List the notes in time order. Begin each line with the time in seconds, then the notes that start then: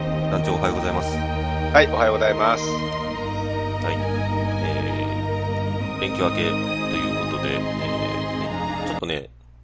Already playing: D#2 C4 D#4 G4 C5 D#5
0.41 A#3 D#4 A#4 D#5 G5
2.28 C6
3.17 G1 G2 A#5
4.02 G#5
4.25 A#5
4.45 G#5
4.90 A#5
5.83 G#1 G#2 C4 D#4 D#5 D#6
6.73 G#4
7.61 C6
8.49 F1 F2 D4 F5 A#5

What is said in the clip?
団長おはようございます。はい、おはようございます。はい。えー、連休明けということで、えー、ね、ちょっとね、